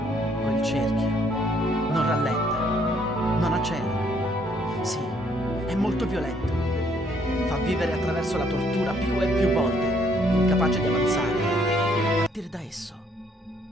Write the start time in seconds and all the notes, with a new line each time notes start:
0.04 A1 A2 A3 C#4 E4 C#5
0.35 A3 C#4 E4
0.66 A1 A2 A3 C#4 E4
0.97 A3 C#4 E4
1.30 A1 A2 A3 C4 F#4 A4 A5
1.60 A3 C4 F#4
1.91 A1 A2 A3 C4 F#4 E5 E6
2.23 A3 C4 F#4
2.34 D5 D6
2.53 A1 A2 F#3 B3 D#4 D#5 D#6
2.85 F#3 B3 D#4
2.95 B4 B5
3.16 A1 A2 F#3 B3 D#4 A4 A5
3.48 F#3 B3 D#4
3.79 G1 G2 G3 B3 E4 G4 G5
4.11 B3 E4
4.21 B4 B5
4.43 A1 A2 F#3 C4 E4 A4 A5
4.76 F#3 E4 F#4 F#5
5.10 B1 B2 G3 B3 E4 B4
5.46 G3 E4
5.77 B1 B2 F#3 B3 C4 D#4
5.95 D#4
6.11 F#3 D#4 E4
6.28 F#4
6.43 E2 E4 G4 B4 E5
6.75 A4
7.06 B1 D#4 A4 B4 D#5 F#5
7.23 C4
7.38 B3
7.54 A3
7.69 E2 G3 G4 B4 E5 G5
8.00 F#4
8.31 C2 G3 E4 G4 B4 E5 G5
8.92 B1 B3 F#4 D5 E5
9.25 G4
9.55 F#1 A#3 F#4 C#5 E5
10.16 B1 F#3 F#4 B4 D5
10.63 B3
10.77 A1 D4 F#4 D5 F#5
11.08 G4
11.37 G#1 F4 G#4 B4 E5
11.69 D5
11.98 E4 B4 E5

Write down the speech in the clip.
Quel cerchio non rallenta, non accelera. Sì, è molto violento. Fa vivere attraverso la tortura più e più volte, incapace di avanzare, a partire da esso.